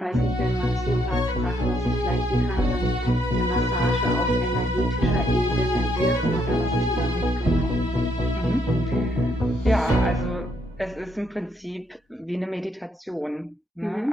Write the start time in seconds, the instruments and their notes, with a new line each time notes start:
0.13 tuba B1, sub bass B1, double bass section B1, cello section B2, trombone section B2 F#3, analog synth bass B2, french horn section B3 D4, synth arpeggio sound B3, viola section F#4, violin section F#4 F#5, taiko
0.38 tuba B1, double bass section B1, cello section B2, analog synth bass B2, synth arpeggio sound B4
0.62 tuba B1, double bass section B1, cello section B2, analog synth bass B2, synth arpeggio sound B4
0.86 tuba B1, double bass section B1, cello section B2, analog synth bass B2, synth arpeggio sound B4
1.10 tuba B1, double bass section B1, cello section B2, analog synth bass B2, violin section C#5 C#6, viola section C#5
1.27 violin section B4 B5, viola section B4
1.35 tuba B1, double bass section B1, cello section B2, analog synth bass B2, synth arpeggio sound B3
1.43 viola section A4, violin section A4 A5
1.59 tuba B1, double bass section B1, trombone section B2 F#3, cello section B2, analog synth bass B2, french horn section B3 D4, synth arpeggio sound D4, violin section G#4 G#5, viola section G#4
1.84 tuba B1, double bass section B1, cello section B2, analog synth bass B2, synth arpeggio sound B4
2.08 tuba B1, double bass section B1, cello section B2, analog synth bass B3, synth arpeggio sound F#4
2.33 tuba B1, double bass section B1, cello section B2, analog synth bass B3
2.57 tuba B1, double bass section B1, trombone section B2 F#3, cello section B2, analog synth bass B2, french horn section B3 D4, synth arpeggio sound B3, viola section F#4, violin section F#4 F#5, taiko
2.81 tuba B1, double bass section B1, cello section B2, analog synth bass B2, synth arpeggio sound B4
3.05 tuba B1, double bass section B1, cello section B2, analog synth bass B2, viola section B4, violin section B4 B5, synth arpeggio sound B4
3.31 tuba B1, double bass section B1, cello section B2, analog synth bass B2, synth arpeggio sound B4
3.55 tuba B1, double bass section B1, cello section B2, analog synth bass B2
3.79 tuba B1, double bass section B1, cello section B2, analog synth bass B2, synth arpeggio sound B3
4.03 tuba B1, double bass section B1, cello section B2, analog synth bass B2, trombone section B2 F#3, french horn section B3 D4, synth arpeggio sound D4
4.29 tuba B1, double bass section B1, cello section B2, analog synth bass B2, synth arpeggio sound B4
4.53 tuba B1, double bass section B1, cello section B2, analog synth bass B3, synth arpeggio sound F#4
4.76 tuba B1, double bass section B1, cello section B2, analog synth bass B3
5.01 tuba B1, sub bass B1, double bass section B1, analog synth bass B2, cello section B2, trombone section B2 G#3, synth arpeggio sound E3, french horn section B3 E4, viola section G#4, violin section G#4 G#5, taiko
5.26 tuba B1, double bass section B1, cello section B2, analog synth bass B2, synth arpeggio sound E4
5.51 tuba B1, double bass section B1, cello section B2, analog synth bass B2, synth arpeggio sound E4
5.75 tuba B1, double bass section B1, cello section B2, analog synth bass B2, synth arpeggio sound E4
5.99 tuba B1, double bass section B1, analog synth bass B2, cello section B2, viola section C#5, violin section C#5 C#6
6.15 violin section B4 B5, viola section B4
6.23 tuba B1, double bass section B1, cello section B2, analog synth bass B2, synth arpeggio sound E3
6.31 viola section A4, violin section A4 A5
6.47 tuba B1, double bass section B1, cello section B2, analog synth bass B2, trombone section B2 G#3, synth arpeggio sound G#3, french horn section B3 E4, viola section G#4, violin section G#4 G#5
6.72 tuba B1, double bass section B1, cello section B2, analog synth bass B2, synth arpeggio sound E4
6.96 tuba B1, double bass section B1, cello section B2, synth arpeggio sound B3, analog synth bass B3
7.20 tuba B1, double bass section B1, cello section B2, analog synth bass B3
7.45 tuba B1, double bass section B1, cello section B2, analog synth bass B2, trombone section B2 G#3, synth arpeggio sound E3, french horn section B3 E4, viola section E4, violin section E4 E5, taiko, reverse cymbal
7.69 tuba B1, double bass section B1, cello section B2, analog synth bass B2, synth arpeggio sound E4
7.93 tuba B1, double bass section B1, cello section B2, analog synth bass B2, synth arpeggio sound E4
8.18 tuba B1, double bass section B1, cello section B2, analog synth bass B2, synth arpeggio sound E4
8.43 tuba B1, double bass section B1, analog synth bass B2, cello section B2
8.67 tuba B1, double bass section B1, cello section B2, analog synth bass B2, synth arpeggio sound E3
8.92 tuba B1, double bass section B1, trombone section B2 G#3, analog synth bass B2, cello section B2, synth arpeggio sound G#3, french horn section B3 E4
9.16 tuba B1, double bass section B1, cello section B2, analog synth bass B2, synth arpeggio sound E4, taiko high
9.40 tuba B1, double bass section B1, cello section B2, synth arpeggio sound B3, analog synth bass B3, taiko mid
9.65 tuba B1, double bass section B1, cello section B2, analog synth bass B3, taiko low
9.89 tuba B1, double bass section B1, sub bass B1, cello section B2, trombone section B2 F#3, french horn section B3 D4, violin section B3 B4, viola section B4, taiko, impact